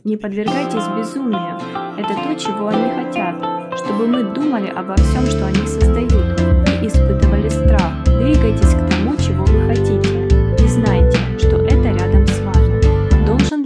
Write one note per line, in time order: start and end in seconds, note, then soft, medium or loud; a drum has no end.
0.46 1.59 D3 medium
0.46 2.68 F3 medium
0.46 1.59 F3 medium
0.46 1.60 C4 medium
0.46 2.69 D4 medium
0.46 2.70 E4 medium
0.46 1.61 E4 medium
0.46 0.75 G4 medium
0.51 2.71 C5 medium
0.77 1.03 F4 medium
1.33 1.60 F4 medium
1.59 2.14 D3 medium
1.59 2.15 F3 medium
1.59 2.16 C4 medium
1.59 2.17 E4 medium
1.75 1.88 G4 medium
2.04 2.17 A4 medium
2.15 2.70 D3 medium
2.15 2.72 F3 medium
2.15 2.73 C4 medium
2.15 2.74 E4 medium
2.15 2.30 F4 medium
2.45 2.59 A4 medium
2.70 3.83 D3 medium
2.70 4.92 F3 medium
2.70 3.84 F3 medium
2.70 3.85 C4 medium
2.70 4.93 D4 medium
2.70 4.94 E4 medium
2.70 3.86 E4 medium
2.70 3.00 G4 medium
2.76 2.81 B4 medium
2.82 4.98 C5 medium
3.16 3.29 F4 medium
3.43 3.57 A4 medium
3.72 3.99 C5 medium
3.84 4.40 D3 medium
3.84 4.41 F3 medium
3.84 4.42 C4 medium
3.84 4.43 E4 medium
4.14 4.27 D5 medium
4.40 4.97 D3 medium
4.40 4.97 F3 soft
4.40 4.98 C4 medium
4.40 4.98 E4 medium
4.96 5.81 D2 medium
4.96 5.26 D3 medium
4.96 5.80 F3 medium
4.96 5.26 F3 medium
4.96 5.26 C4 medium
4.96 5.81 D4 medium
4.96 5.81 E4 medium
4.96 5.24 E4 medium
4.96 6.11 A4 medium
4.96 5.05 B4 medium
4.96 kick loud
4.96 closed hi-hat medium
4.96 crash medium
5.05 5.85 C5 medium
5.26 5.53 F3 soft
5.26 5.54 C4 medium
5.26 5.54 E4 soft
5.26 closed hi-hat medium
5.54 5.82 D3 soft
5.54 5.82 F3 soft
5.54 5.82 C4 medium
5.54 5.81 E4 soft
5.54 snare medium
5.54 closed hi-hat medium
5.81 6.04 E2 medium
5.81 6.10 F3 soft
5.81 6.11 C4 medium
5.81 6.10 E4 medium
5.81 kick medium
5.81 closed hi-hat medium
6.09 6.32 F2 medium
6.09 6.38 D3 medium
6.09 6.39 F3 medium
6.09 6.38 C4 medium
6.09 6.37 E4 medium
6.09 6.65 C5 loud
6.09 kick medium
6.09 closed hi-hat medium
6.37 6.83 F2 medium
6.37 7.00 F3 medium
6.37 6.65 F3 soft
6.37 6.66 C4 soft
6.37 7.00 D4 medium
6.37 6.66 E4 soft
6.37 7.01 E4 medium
6.37 7.01 C5 medium
6.37 closed hi-hat medium
6.52 kick loud
6.64 6.94 D3 medium
6.64 6.94 F3 medium
6.64 6.94 C4 medium
6.64 6.96 D5 medium
6.64 snare loud
6.64 closed hi-hat medium
6.68 6.93 E4 medium
6.94 7.17 C2 medium
6.94 7.21 F3 soft
6.94 7.22 C4 soft
6.94 7.22 E4 soft
6.94 9.19 C5 loud
6.94 kick medium
6.94 closed hi-hat medium
7.20 8.02 D2 loud
7.20 7.50 D3 medium
7.20 7.28 E3 medium
7.20 7.50 F3 medium
7.20 7.50 C4 medium
7.20 8.05 D4 medium
7.20 8.05 E4 medium
7.20 7.48 E4 medium
7.20 8.06 C5 medium
7.20 kick loud
7.20 closed hi-hat medium
7.27 8.08 F3 medium
7.49 7.76 F3 soft
7.49 7.77 C4 soft
7.49 7.78 E4 medium
7.49 closed hi-hat medium
7.65 kick medium
7.77 8.06 D3 medium
7.77 8.06 F3 medium
7.77 8.05 C4 medium
7.77 8.04 E4 medium
7.77 snare medium
7.77 closed hi-hat medium
8.06 8.29 B1 medium
8.06 8.33 F3 soft
8.06 8.33 C4 medium
8.06 8.34 E4 medium
8.06 kick medium
8.06 closed hi-hat medium
8.33 8.57 A1 medium
8.33 8.62 D3 medium
8.33 8.62 F3 medium
8.33 8.61 C4 medium
8.33 8.59 E4 loud
8.33 kick medium
8.33 closed hi-hat medium
8.61 9.08 E2 medium
8.61 8.88 F3 soft
8.61 8.89 C4 soft
8.61 9.25 D4 medium
8.61 8.90 E4 soft
8.61 9.25 E4 medium
8.61 9.24 F4 medium
8.61 9.25 C5 medium
8.61 kick medium
8.61 closed hi-hat medium
8.89 9.18 D3 medium
8.89 9.17 F3 medium
8.89 9.17 C4 medium
8.89 9.15 E4 medium
8.89 snare loud
8.89 closed hi-hat medium
9.17 9.41 F1 medium
9.17 9.45 F3 soft
9.17 9.46 C4 soft
9.17 9.46 E4 medium
9.17 closed hi-hat medium
9.45 10.27 G1 loud
9.45 9.74 G2 medium
9.45 9.74 D3 medium
9.45 9.74 F3 medium
9.45 10.29 G3 medium
9.45 10.29 B3 medium
9.45 9.74 B3 medium
9.45 9.72 D4 medium
9.45 10.30 F4 medium
9.45 9.71 A4 medium
9.45 10.30 A4 medium
9.45 kick loud
9.45 closed hi-hat medium
9.49 10.54 G4 loud
9.73 10.00 F3 soft
9.73 10.01 B3 soft
9.73 10.02 D4 medium
9.73 10.02 A4 medium
9.73 closed hi-hat medium
10.01 10.30 F3 medium
10.01 10.30 B3 soft
10.01 10.29 D4 soft
10.01 10.28 A4 medium
10.01 snare medium
10.01 closed hi-hat medium
10.30 10.53 A1 medium
10.30 10.57 F3 soft
10.30 10.57 B3 soft
10.30 10.58 D4 medium
10.30 10.58 A4 medium
10.30 kick medium
10.30 closed hi-hat medium
10.52 10.61 C5 medium
10.57 10.81 B1 medium
10.57 10.86 G2 medium
10.57 10.86 D3 medium
10.57 10.86 F3 medium
10.57 10.86 B3 medium
10.57 10.86 D4 medium
10.57 10.84 A4 medium
10.57 11.17 B4 loud
10.57 kick medium
10.57 closed hi-hat medium
10.86 11.32 B1 medium
10.86 11.13 F3 soft
10.86 11.49 G3 medium
10.86 11.49 B3 medium
10.86 11.13 B3 soft
10.86 11.14 D4 soft
10.86 11.49 F4 medium
10.86 11.14 A4 soft
10.86 11.50 A4 medium
10.86 closed hi-hat medium
11.00 kick loud
11.14 11.42 F3 soft
11.14 11.42 B3 medium
11.14 11.41 D4 medium
11.14 11.43 A4 medium
11.14 11.40 A4 medium
11.14 snare loud
11.14 closed hi-hat medium
11.42 11.65 F1 medium
11.42 11.70 F3 soft
11.42 11.70 B3 soft
11.42 11.70 D4 medium
11.42 11.70 A4 soft
11.42 13.49 A4 loud
11.42 kick medium
11.42 closed hi-hat medium
11.70 12.51 G1 medium
11.70 11.98 G2 medium
11.70 11.99 D3 medium
11.70 11.99 F3 medium
11.70 12.54 G3 medium
11.70 11.98 B3 medium
11.70 12.54 B3 medium
11.70 11.98 D4 medium
11.70 12.54 F4 medium
11.70 11.97 A4 medium
11.70 12.55 B4 medium
11.70 kick loud
11.70 closed hi-hat medium
11.98 12.25 F3 soft
11.98 12.26 B3 soft
11.98 12.27 D4 soft
11.98 12.26 A4 soft
11.98 closed hi-hat medium
12.14 kick medium
12.26 12.54 F3 medium
12.26 12.55 B3 medium
12.26 12.54 D4 medium
12.26 12.53 A4 medium
12.26 snare medium
12.26 closed hi-hat medium
12.54 12.77 A1 medium
12.54 12.82 F3 soft
12.54 12.82 B3 medium
12.54 12.83 D4 medium
12.54 12.83 A4 medium
12.54 kick medium
12.54 closed hi-hat medium
12.82 13.05 G1 medium
12.82 13.11 G2 medium
12.82 13.11 D3 medium
12.82 13.11 F3 medium
12.82 13.11 B3 medium
12.82 13.10 D4 medium
12.82 13.09 A4 loud
12.82 kick medium
12.82 closed hi-hat medium
13.10 13.49 D2 medium
13.10 13.37 F3 soft
13.10 13.49 G3 medium
13.10 13.49 B3 medium
13.10 13.37 B3 soft
13.10 13.38 D4 soft
13.10 13.49 F4 medium
13.10 13.39 A4 medium
13.10 13.49 A4 medium
13.10 kick medium
13.10 closed hi-hat medium
13.38 13.49 F3 medium
13.38 13.49 B3 medium
13.38 13.49 D4 medium
13.38 13.49 A4 medium
13.38 snare loud
13.38 closed hi-hat medium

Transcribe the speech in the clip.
не подвергайтесь безумию. Это то, чего они хотят. Чтобы мы думали обо всем, что они создают, и испытывали страх. Двигайтесь к тому, чего вы хотите. И знайте, что это рядом с вами. Должен